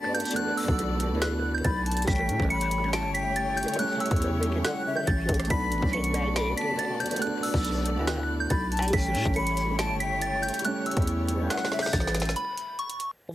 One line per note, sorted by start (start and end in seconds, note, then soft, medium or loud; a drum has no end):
0.00 0.33 A3 loud
0.00 0.36 B3 medium
0.00 2.04 B3 medium
0.00 2.09 C#4 medium
0.00 0.39 D4 loud
0.00 2.04 F#4 medium
0.00 2.04 A4 medium
0.00 2.04 D5 medium
0.00 0.32 A5 medium
0.00 0.11 A6 medium
0.14 0.32 G6 medium
0.14 closed hi-hat medium
0.20 closed hi-hat medium
0.25 closed hi-hat medium
0.31 0.56 A3 loud
0.31 closed hi-hat medium
0.36 0.58 B3 medium
0.36 0.59 D4 loud
0.36 0.53 F#6 loud
0.36 closed hi-hat medium
0.57 1.18 E6 medium
0.57 open hi-hat medium
0.65 1.13 B1 loud
0.65 0.88 A3 medium
0.65 0.90 B3 medium
0.65 kick medium
0.71 0.91 D4 medium
0.79 closed hi-hat medium
0.97 1.06 A3 medium
0.97 1.08 B3 medium
0.97 closed hi-hat medium
1.03 1.09 D4 medium
1.08 1.62 D2 loud
1.08 1.67 A3 medium
1.08 1.69 B3 medium
1.14 1.70 E4 medium
1.22 1.52 F#6 medium
1.22 snare loud
1.22 closed hi-hat medium
1.54 1.63 G6 medium
1.64 2.06 B1 loud
1.64 1.85 B5 loud
1.64 2.05 A6 medium
1.64 kick medium
1.64 closed hi-hat medium
1.86 2.06 A5 medium
1.86 closed hi-hat medium
1.91 closed hi-hat medium
1.97 closed hi-hat medium
2.02 2.28 G3 loud
2.02 closed hi-hat medium
2.07 2.30 A1 loud
2.07 2.29 A3 loud
2.07 5.47 A3 medium
2.07 2.31 C#4 loud
2.07 5.47 E4 medium
2.07 5.47 G4 medium
2.07 5.47 C#5 loud
2.07 2.48 G5 medium
2.07 2.48 B6 medium
2.07 kick loud
2.07 closed hi-hat medium
2.29 2.39 A2 medium
2.29 closed hi-hat medium
2.37 3.05 A1 loud
2.37 2.67 G3 medium
2.37 2.69 A3 medium
2.37 kick medium
2.43 2.70 C#4 medium
2.50 2.91 B5 medium
2.50 2.90 C#7 medium
2.50 closed hi-hat soft
2.61 closed hi-hat medium
2.71 closed hi-hat medium
2.80 3.39 G3 medium
2.80 3.40 A3 medium
2.86 3.42 C#4 medium
2.93 3.13 A5 loud
2.93 3.11 D7 medium
2.93 snare loud
2.93 closed hi-hat medium
3.04 3.65 G1 loud
3.14 3.75 G5 medium
3.14 3.32 B6 medium
3.14 closed hi-hat medium
3.36 3.53 A6 medium
3.36 closed hi-hat medium
3.57 3.74 G6 medium
3.57 closed hi-hat medium
3.63 closed hi-hat medium
3.68 closed hi-hat medium
3.74 3.99 G3 medium
3.74 closed hi-hat medium
3.79 4.01 A3 medium
3.79 4.02 C#4 loud
3.79 3.96 F#6 loud
3.79 closed hi-hat medium
4.00 4.61 E6 medium
4.00 closed hi-hat medium
4.06 4.31 G3 medium
4.06 closed hi-hat medium
4.11 4.62 E2 loud
4.11 4.33 A3 medium
4.11 4.34 E4 medium
4.11 kick medium
4.11 closed hi-hat medium
4.16 closed hi-hat medium
4.22 closed hi-hat medium
4.40 4.49 G3 medium
4.40 4.50 A3 medium
4.40 closed hi-hat medium
4.46 4.52 C#4 medium
4.51 5.10 G3 medium
4.51 5.12 A3 medium
4.57 5.13 C#4 medium
4.64 4.85 F#5 medium
4.64 4.95 F#6 medium
4.64 snare loud
4.64 closed hi-hat medium
4.86 5.06 E5 medium
4.96 5.05 G6 medium
5.07 5.28 A1 loud
5.07 5.47 A6 medium
5.07 kick medium
5.07 closed hi-hat medium
5.29 5.49 A1 loud
5.29 kick loud
5.29 closed hi-hat medium
5.34 closed hi-hat medium
5.40 cross-stick medium
5.40 closed hi-hat medium
5.45 5.70 A3 loud
5.45 closed hi-hat soft
5.50 5.73 B1 loud
5.50 5.72 B3 medium
5.50 8.90 B3 medium
5.50 5.73 D4 loud
5.50 8.90 F#4 medium
5.50 8.90 A4 medium
5.50 8.90 D5 loud
5.50 5.91 B5 loud
5.50 5.91 B6 medium
5.50 kick loud
5.50 closed hi-hat medium
5.72 5.82 A1 loud
5.72 closed hi-hat medium
5.79 6.54 B1 loud
5.79 6.10 A3 medium
5.79 6.11 B3 medium
5.79 kick medium
5.85 6.13 C#4 medium
5.93 6.33 C#6 medium
5.93 6.33 C#7 medium
5.93 closed hi-hat soft
6.04 closed hi-hat medium
6.14 closed hi-hat medium
6.22 6.82 A3 medium
6.22 6.83 B3 medium
6.28 6.85 D4 medium
6.36 6.56 B5 medium
6.36 6.53 D7 medium
6.36 snare loud
6.36 closed hi-hat medium
6.57 7.18 A5 medium
6.57 6.75 B6 medium
6.57 closed hi-hat medium
6.79 6.96 A6 medium
6.79 closed hi-hat medium
7.00 7.18 G6 medium
7.00 closed hi-hat medium
7.06 closed hi-hat medium
7.11 closed hi-hat medium
7.16 7.42 A3 loud
7.16 closed hi-hat medium
7.22 7.43 B3 medium
7.22 7.45 D4 loud
7.22 7.39 F#6 loud
7.22 closed hi-hat medium
7.43 8.03 E6 medium
7.43 open hi-hat medium
7.51 7.98 B1 loud
7.51 7.74 A3 medium
7.51 7.76 B3 medium
7.51 kick medium
7.57 7.77 D4 medium
7.65 closed hi-hat medium
7.83 7.92 A3 medium
7.83 7.93 B3 medium
7.83 closed hi-hat medium
7.89 7.95 D4 medium
7.94 8.48 D2 loud
7.94 8.53 A3 medium
7.94 8.55 B3 medium
8.00 8.56 E4 medium
8.07 8.38 F#6 medium
8.07 snare loud
8.07 closed hi-hat medium
8.40 8.49 G6 medium
8.50 8.91 B1 loud
8.50 8.71 B5 medium
8.50 8.90 A6 medium
8.50 kick medium
8.50 closed hi-hat medium
8.72 8.92 A5 medium
8.72 closed hi-hat medium
8.77 closed hi-hat medium
8.82 closed hi-hat medium
8.88 9.13 G3 loud
8.88 closed hi-hat medium
8.93 9.16 A1 loud
8.93 9.15 A3 medium
8.93 12.33 A3 medium
8.93 9.16 C#4 loud
8.93 12.33 E4 medium
8.93 12.33 G4 medium
8.93 12.33 C#5 medium
8.93 9.34 G5 medium
8.93 9.34 B6 loud
8.93 kick loud
8.93 closed hi-hat medium
9.15 9.25 A2 loud
9.15 closed hi-hat medium
9.23 9.91 A1 loud
9.23 9.53 G3 medium
9.23 9.54 A3 medium
9.23 kick medium
9.28 9.56 C#4 loud
9.36 9.76 B5 medium
9.36 9.76 C#7 medium
9.36 closed hi-hat soft
9.47 closed hi-hat medium
9.57 closed hi-hat medium
9.65 10.25 G3 medium
9.65 10.26 A3 medium
9.71 10.28 C#4 medium
9.79 9.99 A5 loud
9.79 9.96 D7 medium
9.79 snare loud
9.79 closed hi-hat medium
9.90 10.51 G1 loud
10.00 10.61 G5 medium
10.00 10.18 B6 medium
10.00 closed hi-hat medium
10.21 10.39 A6 medium
10.21 closed hi-hat medium
10.42 10.60 G6 medium
10.42 closed hi-hat medium
10.48 closed hi-hat medium
10.54 closed hi-hat medium
10.59 10.85 G3 medium
10.59 closed hi-hat medium
10.65 10.86 A3 medium
10.65 10.88 C#4 loud
10.65 10.82 F#6 loud
10.65 closed hi-hat medium
10.86 11.47 E6 medium
10.86 closed hi-hat medium
10.91 11.17 G3 medium
10.91 closed hi-hat medium
10.97 11.48 E2 loud
10.97 11.18 A3 medium
10.97 11.20 E4 medium
10.97 kick medium
10.97 closed hi-hat medium
11.02 closed hi-hat medium
11.07 closed hi-hat medium
11.26 11.35 G3 medium
11.26 11.36 A3 medium
11.26 closed hi-hat medium
11.32 11.38 C#4 medium
11.37 11.96 G3 medium
11.37 11.98 A3 medium
11.43 11.99 C#4 medium
11.50 11.71 F#5 medium
11.50 11.80 F#6 medium
11.50 snare medium
11.50 closed hi-hat medium
11.58 snare medium
11.65 snare medium
11.72 11.92 E5 medium
11.72 snare medium
11.79 11.91 G6 medium
11.79 snare medium
11.86 snare medium
11.93 12.34 A1 loud
11.93 12.33 A6 medium
11.93 kick medium
11.93 snare medium
11.93 closed hi-hat medium
12.00 snare medium
12.07 snare loud
12.15 snare medium
12.15 closed hi-hat medium
12.20 snare loud
12.20 closed hi-hat medium
12.25 snare medium
12.25 closed hi-hat medium
12.31 closed hi-hat soft
12.36 12.76 B5 medium
12.36 closed hi-hat medium
12.57 closed hi-hat medium
12.79 13.12 C#6 medium
12.79 closed hi-hat soft
12.90 closed hi-hat medium
13.00 closed hi-hat medium